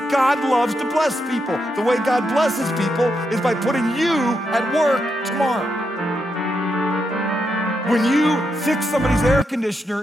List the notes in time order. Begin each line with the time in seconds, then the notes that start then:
Already playing: D4 A4
0.16 G4
0.35 A4
0.53 A#4
0.72 A4
0.90 F4
1.10 C4
1.28 D4
1.47 A#3 E4
1.66 D4
1.84 A3 C#4
2.03 D4
2.21 E4
2.40 F4
2.59 E3 G4
2.78 A#4
2.98 A4
3.16 G4
3.34 F3 F4
3.53 G3
3.72 A3
3.89 A#3
4.08 G3 G4
4.45 A3 G4 D5
4.65 C5
4.83 A#3 D5
5.02 D#5
5.21 G3 D5
5.40 A#4
5.59 A3 F4
5.78 G4
5.97 F3 D#4 A4
6.15 G4
6.34 F#3 D4 F#4
6.54 G4
6.71 A4
6.91 A#4
7.10 G3 A3 C5
7.28 D#5
7.46 F#3 D5
7.65 C5
7.84 G3 A#3 A#4
8.03 C4
8.22 F3 D4
8.41 D#4
8.61 G3 D4 D5
8.99 A1 A2 F3 D5
9.18 G1 G2 E3
9.37 A1 A2 D3